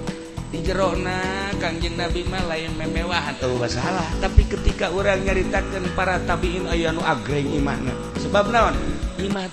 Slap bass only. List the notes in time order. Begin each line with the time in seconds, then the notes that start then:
0.37 E1
0.66 G1
0.95 G1
1.24 D2
1.53 D#1
1.81 E1
2.26 E1
2.68 E1
3.12 E2
3.42 E2
3.70 E2
3.99 G#1
4.12 A1
4.57 A1
4.98 G1
5.27 A1
5.56 A1
5.85 E2
6.14 G#1
6.43 A1
6.88 A1
7.30 G1
7.58 A1
7.87 A1
8.16 E2
8.45 C#2
8.74 D2
9.19 D2